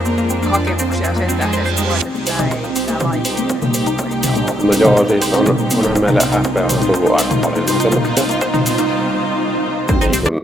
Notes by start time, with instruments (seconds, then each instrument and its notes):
Already playing: detuned saw bass F2, string section F3 G#3 D4, ambient pad F4 C5 G#5
0.05 analog synth lead A#3, synth arpeggio sound C4, violin section A#4, shaker
0.18 synth arpeggio sound A#3, shaker
0.30 synth arpeggio sound C4, shaker
0.42 synth arpeggio sound A#3, analog synth lead D4, violin section D5, shaker
0.54 synth arpeggio sound C5, shaker
0.67 synth arpeggio sound D#4, shaker
0.79 analog synth lead C4, synth arpeggio sound C4, violin section C5, shaker
0.91 synth arpeggio sound A#3, shaker
1.04 synth arpeggio sound C4, reverse cymbal, shaker
1.16 synth arpeggio sound A#3, shaker
1.28 synth arpeggio sound C4, shaker
1.41 analog synth lead G#3, synth arpeggio sound D#4, violin section G#4, shaker
1.53 synth arpeggio sound C5, shaker
1.65 synth arpeggio sound C5, shaker
1.77 analog synth lead G3, synth arpeggio sound D#4, violin section G4, shaker
1.90 synth arpeggio sound C4, shaker
2.02 string section C2 C3 G3 D#4 G4, analog synth lead C4, synth arpeggio sound C4, ambient pad D#4, kick, closed hi-hat, riser, shaker
2.15 synth arpeggio sound A#3, shaker
2.26 synth arpeggio sound C5, open hi-hat, shaker
2.39 analog synth lead C4, synth arpeggio sound D#4, closed hi-hat, mid tom, shaker
2.51 synth arpeggio sound C4, kick, closed hi-hat, shaker
2.63 synth arpeggio sound A#3, analog synth lead C4, shaker
2.71 ambient pad G5
2.76 synth arpeggio sound C4, open hi-hat, shaker
2.88 synth arpeggio sound A#3, closed hi-hat, shaker
3.00 analog synth lead C4, synth arpeggio sound C5, kick, closed hi-hat, mid tom, shaker
3.13 synth arpeggio sound D#4, shaker
3.25 synth arpeggio sound C4, open hi-hat, shaker
3.37 synth arpeggio sound A#3, analog synth lead C4, closed hi-hat, shaker
3.49 synth arpeggio sound C4, kick, closed hi-hat, shaker
3.62 analog synth lead A#3, synth arpeggio sound A#3, mid tom, shaker
3.74 synth arpeggio sound C5, open hi-hat, shaker
3.86 synth arpeggio sound D#4, closed hi-hat, shaker
3.99 analog synth lead A#3, synth arpeggio sound C4, kick, closed hi-hat, shaker
4.11 synth arpeggio sound A#3, shaker
4.23 synth arpeggio sound C4, mid tom, open hi-hat, shaker
4.35 synth arpeggio sound A#3, analog synth lead D4, closed hi-hat, shaker
4.48 synth arpeggio sound C5, kick, closed hi-hat, shaker
4.60 synth arpeggio sound D#4, shaker
4.72 analog synth lead C4, synth arpeggio sound C4, open hi-hat, shaker
4.85 synth arpeggio sound A#3, closed hi-hat, mid tom, shaker
4.97 synth arpeggio sound C4, kick, closed hi-hat, shaker
5.09 synth arpeggio sound A#3, shaker
5.22 synth arpeggio sound C5, open hi-hat, shaker
5.34 analog synth lead C4, synth arpeggio sound D#4, closed hi-hat, shaker
5.46 synth arpeggio sound C4, kick, closed hi-hat, mid tom, shaker
5.58 synth arpeggio sound A#3, shaker
5.70 analog synth lead A#3, synth arpeggio sound C4, open hi-hat, shaker
5.83 synth arpeggio sound A#3, closed hi-hat, shaker
5.95 analog synth lead D#4, string section F4, synth arpeggio sound C5, kick, closed hi-hat, shaker
6.08 synth arpeggio sound D#4, mid tom, shaker
6.20 synth arpeggio sound C4, open hi-hat, shaker
6.32 synth arpeggio sound A#3, analog synth lead D#4, closed hi-hat, shaker
6.44 synth arpeggio sound C4, kick, closed hi-hat, shaker
6.57 synth arpeggio sound A#3, analog synth lead D#4, shaker
6.69 synth arpeggio sound C5, mid tom, open hi-hat, shaker
6.82 synth arpeggio sound D#4, closed hi-hat, shaker
6.94 analog synth lead D#4, synth arpeggio sound C5, kick, closed hi-hat, shaker
7.06 synth arpeggio sound D#4, shaker
7.18 synth arpeggio sound C4, open hi-hat, shaker
7.31 synth arpeggio sound A#3, analog synth lead D#4, closed hi-hat, mid tom, shaker
7.43 synth arpeggio sound C4, kick, closed hi-hat, shaker
7.55 synth arpeggio sound A#3, analog synth lead D#4, shaker
7.68 synth arpeggio sound C5, open hi-hat, shaker
7.80 synth arpeggio sound D#4, closed hi-hat, shaker
7.92 analog synth lead D#4, synth arpeggio sound C5, kick, closed hi-hat, mid tom, shaker
8.04 synth arpeggio sound D#4, shaker
8.17 synth arpeggio sound C4, open hi-hat, shaker
8.29 synth arpeggio sound A#3, analog synth lead D#4, closed hi-hat, shaker
8.41 analog synth lead D#4, synth arpeggio sound C5, kick, closed hi-hat, shaker
8.54 synth arpeggio sound D#4, mid tom, shaker
8.66 synth arpeggio sound C4, open hi-hat, shaker
8.78 synth arpeggio sound A#3, analog synth lead D#4, closed hi-hat, shaker
9.88 string section D#3 G3 C4, analog synth lead C4, synth arpeggio sound C4 C5, violin section C5, kick, cross-stick, closed hi-hat, impact, shaker
10.01 detuned saw bass C2, synth arpeggio sound D#4 D#5, shaker
10.13 detuned saw bass C2, synth arpeggio sound C4 C5, open hi-hat, shaker
10.25 analog synth lead C4, shaker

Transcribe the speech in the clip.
hakemuksia sen tähden, että sä koet, että tämä, ei, tämä laji ei nyt niin kuin ehkä ole. No joo, siis on, onhan meille FPA tullut aika paljon hakemuksia. Niin kuin,